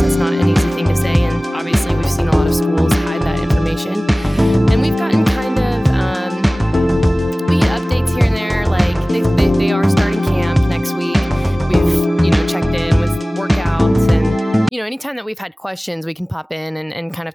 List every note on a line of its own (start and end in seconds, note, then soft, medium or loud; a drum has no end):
0.00 0.21 G1 loud
0.00 2.28 F3 medium
0.00 4.35 F3 medium
0.00 2.28 C4 medium
0.00 2.29 D4 medium
0.00 2.29 G4 medium
0.00 2.30 C5 medium
0.00 2.30 G5 medium
0.00 2.30 D6 medium
0.13 closed hi-hat soft
0.13 shaker soft
0.27 closed hi-hat medium
0.42 0.54 G2 loud
0.42 closed hi-hat soft
0.42 shaker soft
0.56 kick loud
0.56 snare loud
0.56 clap medium
0.56 closed hi-hat medium
0.56 shaker medium
0.71 closed hi-hat medium
0.71 shaker medium
0.85 1.17 G1 loud
0.85 closed hi-hat medium
1.01 closed hi-hat medium
1.01 shaker medium
1.15 1.39 A1 medium
1.15 kick loud
1.15 closed hi-hat medium
1.15 shaker medium
1.30 closed hi-hat soft
1.30 shaker soft
1.44 closed hi-hat medium
1.44 shaker medium
1.60 closed hi-hat medium
1.60 shaker medium
1.73 kick loud
1.73 snare loud
1.73 clap medium
1.73 closed hi-hat medium
1.73 shaker medium
1.89 2.01 G1 medium
1.89 closed hi-hat soft
1.89 shaker medium
2.03 2.16 F#1 medium
2.03 closed hi-hat medium
2.03 shaker medium
2.18 2.30 F1 loud
2.18 closed hi-hat soft
2.18 shaker medium
2.32 2.57 E1 loud
2.32 4.34 F3 medium
2.32 4.34 D4 medium
2.32 4.35 E4 medium
2.32 4.35 G#4 medium
2.32 4.37 D5 medium
2.32 4.37 G#5 medium
2.32 9.35 E6 medium
2.32 kick loud
2.32 closed hi-hat loud
2.32 shaker medium
2.48 closed hi-hat soft
2.48 shaker soft
2.62 closed hi-hat medium
2.77 2.89 E2 medium
2.77 closed hi-hat soft
2.77 shaker soft
2.91 kick loud
2.91 snare loud
2.91 clap medium
2.91 closed hi-hat medium
2.91 shaker medium
3.07 closed hi-hat medium
3.07 shaker soft
3.21 3.45 E1 medium
3.21 closed hi-hat medium
3.37 closed hi-hat medium
3.37 shaker medium
3.50 3.74 G#1 medium
3.50 kick loud
3.50 closed hi-hat medium
3.50 shaker medium
3.66 closed hi-hat soft
3.66 shaker soft
3.79 closed hi-hat medium
3.79 shaker medium
3.95 closed hi-hat medium
3.95 shaker medium
4.09 kick loud
4.09 snare loud
4.09 clap medium
4.09 closed hi-hat medium
4.09 shaker medium
4.24 4.36 G1 loud
4.24 closed hi-hat soft
4.24 shaker soft
4.37 4.51 A1 loud
4.37 6.69 G3 medium
4.37 6.70 C4 medium
4.37 6.70 E4 medium
4.37 6.71 G4 medium
4.37 6.70 A4 medium
4.37 11.70 C5 medium
4.37 9.35 A5 medium
4.37 closed hi-hat medium
4.37 shaker medium
4.54 4.65 A#1 medium
4.54 closed hi-hat soft
4.54 shaker medium
4.68 4.92 A1 loud
4.68 kick loud
4.68 closed hi-hat medium
4.68 shaker medium
4.84 closed hi-hat soft
4.84 shaker soft
4.97 closed hi-hat medium
5.13 5.24 A2 loud
5.13 closed hi-hat soft
5.13 shaker soft
5.26 kick loud
5.26 snare loud
5.26 clap medium
5.26 closed hi-hat medium
5.26 shaker medium
5.42 closed hi-hat medium
5.42 shaker medium
5.56 5.80 A1 medium
5.56 closed hi-hat medium
5.72 closed hi-hat soft
5.72 shaker medium
5.85 6.09 C2 loud
5.85 kick loud
5.85 closed hi-hat medium
5.85 shaker medium
6.01 closed hi-hat medium
6.01 shaker soft
6.15 closed hi-hat medium
6.15 shaker medium
6.30 closed hi-hat medium
6.30 shaker medium
6.44 kick loud
6.44 snare loud
6.44 clap medium
6.44 closed hi-hat medium
6.44 shaker medium
6.60 6.71 A1 medium
6.60 closed hi-hat soft
6.60 shaker soft
6.73 6.87 F1 medium
6.73 9.05 F3 medium
6.73 13.76 F3 medium
6.73 9.05 C4 medium
6.73 9.05 E4 medium
6.73 9.05 A4 medium
6.73 closed hi-hat medium
6.73 shaker medium
6.89 7.01 F#1 medium
6.89 closed hi-hat soft
6.89 shaker medium
7.03 7.27 F1 loud
7.03 kick loud
7.03 closed hi-hat medium
7.03 shaker medium
7.19 closed hi-hat soft
7.19 shaker soft
7.33 closed hi-hat medium
7.48 7.59 F2 loud
7.48 closed hi-hat soft
7.48 shaker soft
7.62 kick loud
7.62 snare loud
7.62 clap medium
7.62 closed hi-hat medium
7.62 shaker medium
7.77 closed hi-hat medium
7.77 shaker medium
7.91 8.15 F1 medium
7.91 closed hi-hat medium
8.07 closed hi-hat medium
8.07 shaker medium
8.21 8.34 G1 medium
8.21 kick loud
8.21 closed hi-hat medium
8.21 shaker medium
8.36 closed hi-hat soft
8.36 shaker soft
8.50 8.63 F1 medium
8.50 closed hi-hat medium
8.50 shaker medium
8.65 8.77 E1 medium
8.65 closed hi-hat medium
8.65 shaker medium
8.79 8.92 F1 medium
8.79 kick loud
8.79 snare loud
8.79 clap medium
8.79 closed hi-hat medium
8.79 shaker medium
8.95 9.06 G1 medium
8.95 closed hi-hat soft
8.95 shaker soft
9.09 9.37 F3 medium
9.09 9.37 C4 medium
9.09 9.39 E4 soft
9.09 9.39 A4 medium
9.09 open hi-hat medium
9.09 shaker soft
9.24 9.36 A1 medium
9.24 closed hi-hat soft
9.24 shaker medium
9.38 9.62 G1 loud
9.38 11.69 F3 medium
9.38 11.70 C4 medium
9.38 11.70 D4 medium
9.38 11.70 G4 medium
9.38 11.71 G5 medium
9.38 13.76 D6 medium
9.38 kick loud
9.38 closed hi-hat loud
9.38 shaker medium
9.54 closed hi-hat soft
9.54 shaker medium
9.68 closed hi-hat medium
9.83 9.95 G2 loud
9.83 closed hi-hat soft
9.83 shaker soft
9.97 kick loud
9.97 snare loud
9.97 clap medium
9.97 closed hi-hat medium
9.97 shaker medium
10.12 closed hi-hat medium
10.12 shaker medium
10.27 10.58 G1 medium
10.27 closed hi-hat medium
10.43 closed hi-hat medium
10.43 shaker medium
10.56 10.80 A1 medium
10.56 kick loud
10.56 closed hi-hat medium
10.56 shaker medium
10.71 closed hi-hat medium
10.71 shaker soft
10.86 closed hi-hat medium
10.86 shaker medium
11.01 closed hi-hat medium
11.01 shaker medium
11.15 kick loud
11.15 snare loud
11.15 clap medium
11.15 closed hi-hat medium
11.15 shaker medium
11.30 11.42 G1 loud
11.30 closed hi-hat soft
11.30 shaker medium
11.44 11.57 F#1 medium
11.44 closed hi-hat medium
11.44 shaker medium
11.60 11.71 F1 medium
11.60 closed hi-hat soft
11.60 shaker medium
11.73 11.98 E1 loud
11.73 13.75 F3 medium
11.73 13.76 D4 medium
11.73 13.76 E4 medium
11.73 13.76 G#4 medium
11.73 13.78 E5 medium
11.73 13.78 G#5 medium
11.73 kick loud
11.73 closed hi-hat medium
11.73 shaker medium
11.89 closed hi-hat soft
11.89 shaker soft
12.03 closed hi-hat medium
12.19 12.30 E2 loud
12.19 closed hi-hat soft
12.19 shaker soft
12.32 kick loud
12.32 snare loud
12.32 clap medium
12.32 closed hi-hat medium
12.32 shaker medium
12.48 closed hi-hat medium
12.48 shaker medium
12.62 12.86 E1 medium
12.62 closed hi-hat medium
12.78 closed hi-hat medium
12.78 shaker medium
12.91 13.15 G#1 medium
12.91 kick loud
12.91 closed hi-hat medium
12.91 shaker medium
13.07 closed hi-hat soft
13.07 shaker soft
13.20 closed hi-hat medium
13.20 shaker medium
13.36 closed hi-hat medium
13.36 shaker medium
13.50 kick loud
13.50 snare loud
13.50 clap medium
13.50 closed hi-hat medium
13.50 shaker medium
13.65 13.77 G1 loud
13.65 closed hi-hat soft
13.65 shaker soft
13.79 13.92 A1 loud
13.79 14.69 G3 medium
13.79 14.69 C4 medium
13.79 14.69 E4 medium
13.79 14.69 G4 medium
13.79 14.69 A4 medium
13.79 14.69 E5 medium
13.79 14.69 A5 medium
13.79 14.69 C6 medium
13.79 closed hi-hat medium
13.79 shaker medium
13.95 14.06 A#1 medium
13.95 closed hi-hat soft
13.95 shaker medium
14.09 14.33 A1 loud
14.09 kick loud
14.09 closed hi-hat medium
14.09 shaker medium
14.25 closed hi-hat soft
14.25 shaker soft
14.39 closed hi-hat medium
14.54 14.65 A2 loud
14.54 closed hi-hat soft
14.54 shaker soft